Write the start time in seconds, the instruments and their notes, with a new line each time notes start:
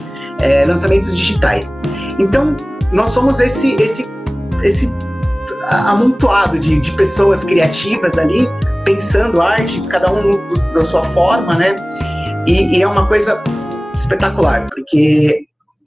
Already playing: analog synth pad C#3 G#3 C4 D#4 G#4, flugelhorn F4
0.17 closed hi-hat
0.39 slap bass C#2, closed hi-hat
0.65 slap bass F2, closed hi-hat
0.87 flugelhorn A#4, kick, closed hi-hat
1.13 closed hi-hat
1.35 slap bass C#2, flugelhorn G#4, kick
1.54 flugelhorn F#4
1.61 flugelhorn F4, closed hi-hat
1.83 synth keys G#3 C4 D#4 F4, snare, closed hi-hat
2.10 closed hi-hat
2.32 slap bass G#1, closed hi-hat
2.58 flugelhorn F#4, closed hi-hat
2.81 flugelhorn G#4, muted slap bass stroke, kick, closed hi-hat
3.06 slap bass G#1, closed hi-hat
3.29 slap bass G#1, closed hi-hat
3.54 synth keys G#3 C4 D#4 F4, flugelhorn A#4, closed hi-hat
3.78 snare, closed hi-hat
4.04 closed hi-hat
4.26 slap bass C#2, closed hi-hat
4.51 slap bass F2, flugelhorn C5, kick, closed hi-hat
4.75 flugelhorn C5, kick, closed hi-hat
5.00 closed hi-hat
5.22 slap bass C#2, kick, closed hi-hat
5.49 closed hi-hat
5.71 synth keys G#3 C4 D#4 F4, snare, closed hi-hat
5.97 closed hi-hat
6.20 flugelhorn A#4, kick, closed hi-hat
6.45 slap bass C#2, closed hi-hat
6.62 flugelhorn C#5
6.68 slap bass D#2, analog synth pad D#3 A#3 C#4 F#4, flugelhorn C5, kick, closed hi-hat
6.94 closed hi-hat
7.16 slap bass C#2, closed hi-hat
7.42 synth keys F#3 A#3 C#4 F4, closed hi-hat
7.65 flugelhorn C#5, snare, closed hi-hat
7.91 closed hi-hat
8.13 slap bass D#2, closed hi-hat
8.38 slap bass G#2, closed hi-hat
8.62 flugelhorn D#5, kick, closed hi-hat
8.87 closed hi-hat
9.10 slap bass D#2, flugelhorn A#4, kick
9.36 closed hi-hat
9.58 synth keys F#3 A#3 C#4 F4, snare, closed hi-hat
9.84 closed hi-hat
10.07 slap bass A#1, flugelhorn C#5, closed hi-hat
10.32 closed hi-hat
10.55 flugelhorn D#5, muted slap bass stroke, kick, closed hi-hat
10.80 slap bass A#1, closed hi-hat
11.04 slap bass C#2, closed hi-hat
11.29 synth keys F#3 A#3 C#4 F4, closed hi-hat
11.52 flugelhorn F5, snare, closed hi-hat
11.78 closed hi-hat
12.00 slap bass D#2, closed hi-hat
12.26 slap bass G#2, closed hi-hat
12.49 flugelhorn F#5, kick, closed hi-hat
12.75 closed hi-hat
12.97 slap bass D#2, flugelhorn C#5, kick
13.23 closed hi-hat
13.45 synth keys F#3 A#3 C#4 F4, flugelhorn G#4, snare, closed hi-hat
13.71 closed hi-hat
13.94 analog synth pad C#3 G#3 C4 D#4, kick, closed hi-hat
14.20 slap bass C#2, closed hi-hat
14.42 slap bass C#2, flugelhorn F4, kick, closed hi-hat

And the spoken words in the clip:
é, lançamentos digitais. Então, nós somos esse, esse, esse amontoado de, de pessoas criativas ali, pensando arte, cada um do, da sua forma, né? E, e, é uma coisa espetacular, porque